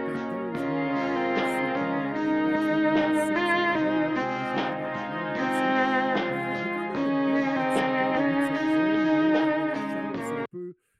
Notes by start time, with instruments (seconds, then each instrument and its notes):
Already playing: sub bass C2, tine electric piano A#2 C#3 A#3 C#4, analog synth pad F#3 A#4 D#5 A#5, cello section C#4, cello F#4
0.14 sub bass C2, tine electric piano A#3, kick, hi-hat pedal, open hi-hat
0.54 sub bass C#2, tine electric piano D#3, cello C#4, cello section F4, analog synth pad G#4 D#5 A#5, kick, hi-hat pedal, open hi-hat
0.95 tine electric piano G#3, hi-hat pedal, open hi-hat
1.15 cello C4
1.35 tine electric piano C#3, snare, hi-hat pedal, open hi-hat
1.75 sub bass C#2, tine electric piano G#3, cello C#4, kick, hi-hat pedal, open hi-hat
2.14 tine electric piano C#4, cello section D#4, cello D#4, hi-hat pedal, open hi-hat
2.55 tine electric piano G#3, kick, hi-hat pedal, open hi-hat
2.95 tine electric piano A#2, snare, hi-hat pedal, open hi-hat
3.35 sub bass C2, tine electric piano G#3, cello F4, hi-hat pedal, open hi-hat
3.75 sub bass C#2, tine electric piano C3, cello section C4, cello D#4, analog synth pad F4 C5 G#5, kick, hi-hat pedal, open hi-hat
4.15 tine electric piano G#3, cello C4, hi-hat pedal, open hi-hat
4.55 tine electric piano C#3, cello section D#4, snare, hi-hat pedal, open hi-hat
4.94 sub bass C#2, tine electric piano G#3, kick, hi-hat pedal, open hi-hat
5.35 tine electric piano D#3, cello C4, kick, hi-hat pedal, open hi-hat
5.75 tine electric piano G#3, hi-hat pedal, open hi-hat
6.15 sub bass C2, tine electric piano F3, cello section F4, snare, hi-hat pedal, open hi-hat
6.54 sub bass C2, tine electric piano G#3, kick, hi-hat pedal, open hi-hat
6.93 sub bass C#2, tine electric piano D#3, cello C#4, analog synth pad D#4 G#4 D#5, cello section D#4, kick, hi-hat pedal, open hi-hat
7.35 tine electric piano C#3, hi-hat pedal, open hi-hat
7.56 cello C4
7.74 tine electric piano C#3, snare, hi-hat pedal, open hi-hat
8.14 sub bass C#2, tine electric piano C#4, cello C#4, kick, hi-hat pedal, open hi-hat
8.54 cello D#4, hi-hat pedal, open hi-hat
8.94 kick, hi-hat pedal, open hi-hat
9.34 sub bass C2, snare, hi-hat pedal, open hi-hat
9.74 sub bass C2, cello G#3, tine electric piano C#4, hi-hat pedal, open hi-hat
10.14 sub bass C#2, tine electric piano A#2, cello A#3, cello section C#4, analog synth pad F#4 A#4 A#5, kick, hi-hat pedal, open hi-hat